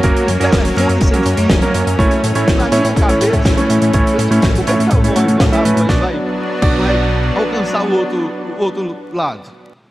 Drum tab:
CC |----------------|----------------|----------------|------x---------|
HH |xxxxxxxxxxxxxxxx|xxxxxxxxxxxxxxxx|xxxxxxxxxxxxxxxx|----------------|
SD |----o-------o---|----o-------o---|----o-------o---|o---------------|
BD |o---o---o---o---|o---o---o--oo---|o---o---o---o---|o-----o---------|

CC |----------------|
HH |----------------|
SD |----------------|
BD |----------------|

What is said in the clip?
um telefone sem fio. E na minha cabeça, eu disse, mas como é que a voz, a voz vai, vai alcançar o outro, o outro lado?